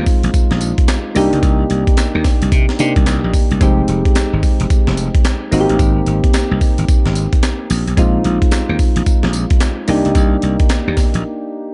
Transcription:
Already playing: synth keys G#3 C4 D#4 F4
0.06 kick, open hi-hat, tambourine
0.23 slap bass A#1, closed hi-hat
0.34 kick, closed hi-hat, tambourine
0.51 slap bass A#1, snare
0.61 closed hi-hat, tambourine
0.78 kick, closed hi-hat
0.88 snare, clap, closed hi-hat, tambourine
1.15 slap bass C2, synth keys A#3 D4 D#4 G4, open hi-hat, tambourine
1.33 slap bass C#2, closed hi-hat
1.43 slap bass C2, kick, closed hi-hat, tambourine
1.70 slap bass C2, closed hi-hat
1.87 kick, closed hi-hat
1.97 snare, clap, closed hi-hat, tambourine
2.15 slap bass D#2
2.24 kick, snare, open hi-hat, tambourine
2.42 slap bass C2, closed hi-hat
2.52 slap bass C3, kick, closed hi-hat, tambourine
2.69 snare
2.79 slap bass C3, synth keys A#3 D4 D#4 G4, closed hi-hat, tambourine
2.96 slap bass C2, kick, closed hi-hat
3.06 slap bass C2, snare, clap, closed hi-hat, tambourine
3.24 slap bass A#1
3.33 kick, open hi-hat, tambourine
3.51 slap bass C2, closed hi-hat
3.61 slap bass F1, synth keys G#3 C4 D#4 G4, kick, closed hi-hat, tambourine
3.88 slap bass F1, closed hi-hat
4.05 kick, closed hi-hat
4.15 snare, clap, closed hi-hat, tambourine
4.33 slap bass G#1
4.43 kick, open hi-hat, tambourine
4.60 slap bass F1, closed hi-hat
4.70 kick, closed hi-hat, tambourine
4.87 slap bass F1, snare
4.97 closed hi-hat, tambourine
5.15 kick, closed hi-hat
5.25 snare, clap, closed hi-hat, tambourine
5.51 slap bass G#1, synth keys A#3 C4 D#4 F#4, open hi-hat, tambourine
5.60 synth keys G4
5.69 slap bass A1, closed hi-hat
5.79 slap bass G#1, kick, closed hi-hat, tambourine
6.06 slap bass G#1, closed hi-hat
6.24 kick, closed hi-hat
6.34 snare, clap, closed hi-hat, tambourine
6.51 slap bass C2
6.61 kick, open hi-hat, tambourine
6.78 slap bass G#1, closed hi-hat
6.88 kick, closed hi-hat, tambourine
7.06 slap bass G#1, snare
7.15 closed hi-hat, tambourine
7.33 kick, closed hi-hat
7.43 snare, clap, closed hi-hat, tambourine
7.70 slap bass A#1, open hi-hat, tambourine
7.87 slap bass B1, closed hi-hat
7.97 slap bass A#1, synth keys G#3 C4 D#4 F4, kick, closed hi-hat, tambourine
8.24 slap bass A#1, closed hi-hat
8.42 kick, closed hi-hat
8.51 snare, clap, closed hi-hat, tambourine
8.69 slap bass D#2
8.79 kick, open hi-hat, tambourine
8.96 slap bass A#1, closed hi-hat
9.06 muted slap bass stroke, kick, closed hi-hat, tambourine
9.23 slap bass A#1, snare
9.33 closed hi-hat, tambourine
9.50 kick, closed hi-hat
9.60 snare, clap, closed hi-hat, tambourine
9.88 slap bass C2, synth keys A#3 D4 D#4 G4, open hi-hat, tambourine
10.05 slap bass C#2, closed hi-hat
10.15 slap bass C2, kick, closed hi-hat, tambourine
10.42 slap bass C2, closed hi-hat
10.60 kick, closed hi-hat
10.69 snare, clap, closed hi-hat, tambourine
10.88 slap bass D#2
10.97 kick, snare, open hi-hat, tambourine
11.14 slap bass A#1, closed hi-hat

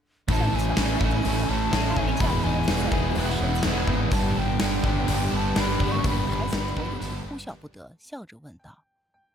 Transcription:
0.28 fretless electric bass A1, overdriven electric guitar A2 E3 A3 C#4 E4, flute A5, kick, open hi-hat
0.52 fretless electric bass A1, clean electric guitar E3, overdriven electric guitar A3 C#4 E4, flute G#5
0.77 fretless electric bass A1, overdriven electric guitar E3 A3 C#4 E4, snare, open hi-hat
1.01 fretless electric bass A1, overdriven electric guitar A3 C#4 E4, flute G#5, kick
1.24 fretless electric bass A1, overdriven electric guitar A2 E3 A3 C#4 E4, open hi-hat
1.48 fretless electric bass A1, overdriven electric guitar A3 C#4 E4, flute A5
1.72 fretless electric bass A1, overdriven electric guitar E3 A3 C#4 E4, clean electric guitar G#4, snare, open hi-hat
1.96 fretless electric bass A1, overdriven electric guitar A3 C#4 E4, flute G#5, kick
2.20 fretless electric bass E1, overdriven electric guitar E2 B2 E3 G#3 B3 E4, clean electric guitar F#3, flute B5, kick, open hi-hat
2.43 fretless electric bass E1, overdriven electric guitar E3 G#3 B3 E4, clean electric guitar F#3, flute G#5
2.67 fretless electric bass E1, overdriven electric guitar E3 G#3 B3 E4, snare, open hi-hat
2.91 fretless electric bass E1, overdriven electric guitar G#3 B3 E4, clean electric guitar G#4, flute G#5, kick
2.95 overdriven electric guitar E3
3.15 fretless electric bass E1, overdriven electric guitar E2 B2 E3 G#3 B3 E4, flute F#5, open hi-hat
3.40 fretless electric bass E1, overdriven electric guitar E3 G#3 B3 E4
3.63 fretless electric bass E1, overdriven electric guitar E3 G#3 B3, clean electric guitar G#4, snare, open hi-hat
3.67 overdriven electric guitar E4
3.87 fretless electric bass G#1, overdriven electric guitar E3 G#3 B3 E4, clean electric guitar D#4, kick
4.11 fretless electric bass G1, overdriven electric guitar G2 D3 G3 B3 D4 G4, flute A5, kick, open hi-hat
4.35 fretless electric bass G1, overdriven electric guitar G3 B3 D4 G4, flute G5
4.59 fretless electric bass G1, overdriven electric guitar D3 G3 B3 D4 G4, snare, open hi-hat
4.84 fretless electric bass G1, overdriven electric guitar G3 B3 D4 G4, flute G5, kick
5.07 fretless electric bass G1, overdriven electric guitar G2 D3 G3 B3 D4 G4, open hi-hat
5.31 fretless electric bass G1, overdriven electric guitar G3 B3 D4 G4
5.36 flute A5
5.55 fretless electric bass G1, overdriven electric guitar D3 G3 B3 D4 G4, snare, open hi-hat
5.60 flute B5
5.80 fretless electric bass G1, overdriven electric guitar G3 B3 D4 G4, kick
5.92 flute C#6
6.04 fretless electric bass G1, overdriven electric guitar G2 D3 G3 B3 D4 G4, kick, open hi-hat
6.08 flute B5
6.28 fretless electric bass G1, overdriven electric guitar G3 B3 D4 G4
6.52 fretless electric bass G1, overdriven electric guitar D3 G3 B3 D4 G4, snare, open hi-hat
6.76 fretless electric bass G1, overdriven electric guitar G3 B3 D4 G4, kick
7.00 fretless electric bass G1, overdriven electric guitar G2 D3 G3 B3 D4 G4, open hi-hat
7.24 fretless electric bass G1, overdriven electric guitar G3 B3 D4 G4
7.47 fretless electric bass G1, overdriven electric guitar D3 G3 B3 D4 G4, snare, open hi-hat
7.72 fretless electric bass G1, overdriven electric guitar G3 B3 D4 G4, kick

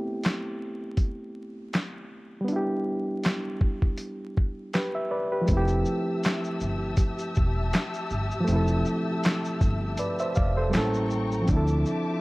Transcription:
Already playing: reed electric piano A3 B3 C4 E4 G4
0.23 snare, clap, closed hi-hat
0.97 kick, closed hi-hat
1.73 snare, clap, closed hi-hat
2.41 reed electric piano G3 B3
2.48 reed electric piano D4, closed hi-hat
2.53 reed electric piano E4 G4
3.24 snare, clap, closed hi-hat
3.61 kick
3.82 kick
3.97 closed hi-hat
4.37 kick
4.73 reed electric piano G4 B4, snare, clap, closed hi-hat
4.95 reed electric piano E5
5.11 reed electric piano B4 D5
5.32 reed electric piano G4 B4
5.41 reed electric piano F3 G#3
5.48 upright bass F1, reed electric piano A3 C4, string section G4 E5 A5 E6, kick, closed hi-hat, shaker
5.53 reed electric piano E4 G4
5.68 shaker
5.85 shaker
6.24 snare, clap, closed hi-hat, shaker
6.44 shaker
6.61 upright bass G1, shaker
6.97 kick, closed hi-hat, shaker
7.19 shaker
7.35 upright bass E1, kick, shaker
7.73 snare, clap, closed hi-hat, shaker
7.94 shaker
8.10 upright bass G1, shaker
8.31 shaker
8.41 reed electric piano F3 A3
8.48 upright bass F1, reed electric piano C4, closed hi-hat, shaker
8.53 reed electric piano E4 A4
8.68 shaker
8.85 shaker
9.24 snare, clap, closed hi-hat, shaker
9.45 shaker
9.61 upright bass G1, kick, shaker
9.97 reed electric piano B4 D5, closed hi-hat, shaker
10.19 reed electric piano C5 E5, shaker
10.35 upright bass F1, reed electric piano D5 F5, kick, shaker
10.57 reed electric piano A4 C5
10.70 reed electric piano G3 A#3 C#4, closed hi-hat, shaker
10.74 upright bass A1, reed electric piano E4 A4, string section A4 G5 A#5 C#6, snare, clap
10.94 shaker
11.10 shaker
11.32 shaker
11.41 reed electric piano F3 C4
11.48 upright bass D2, string section F3 E5 A5 D6, reed electric piano D4, kick, closed hi-hat, shaker
11.53 reed electric piano E4 A4
11.68 shaker
11.86 shaker

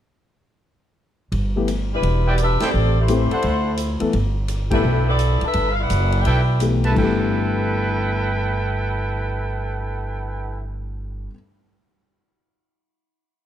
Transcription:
1.32 upright bass G1, ride
1.56 grand piano E3 A3 B3 G4
1.68 hi-hat pedal, ride
1.93 saxophone section G3 D4 E4 B4
2.03 upright bass E1, ride
2.27 saxophone section B3 E4 G4 D5, trumpet section E4 B4 D5 G5
2.38 saxophone section G4 B4 E5, hi-hat pedal, ride
2.42 saxophone section D4
2.60 saxophone section C4 A4 D5, trumpet section E4 A4 C5 G5, muted upright bass stroke, snare, ride
2.65 saxophone section G4
2.74 upright bass A1
3.00 saxophone section A3 E4 G4 C5
3.08 grand piano E3 A3 C4 G4, hi-hat pedal, ride
3.30 trumpet section D4 A4 C5 F#5, muted upright bass stroke, ride
3.42 upright bass D2, ride
3.77 hi-hat pedal, ride
4.00 grand piano E3 A3 B3 A4, muted upright bass stroke, ride
4.13 upright bass G1, ride
4.48 hi-hat pedal, ride
4.70 grand piano E3 A3 B3 G4, saxophone section A3 D4 E4 B4, trumpet section E4 A4 B4 G5, kick, ride
4.84 upright bass B1
5.08 saxophone section B3 E4 A4 D5
5.19 hi-hat pedal, ride
5.41 saxophone section D4 A4 B4 E5, muted upright bass stroke, ride
5.53 upright bass G1, ride
5.71 saxophone section F5
5.80 saxophone section E4 B4 D5 F#5
5.90 upright bass F#1, hi-hat pedal, ride
6.12 ride
6.17 saxophone section E4 B4 D5 G5
6.25 upright bass B1, trumpet section E4 A4 B4 G5, ride
6.60 grand piano E3 A3 B3 G4, hi-hat pedal, ride
6.83 trumpet section E4 A4 B4 A5, ride
6.91 grand piano G2 E3
6.96 upright bass G1, grand piano A3, trumpet section E4 A4 B4 G5, kick, crash
7.00 grand piano B3 G4

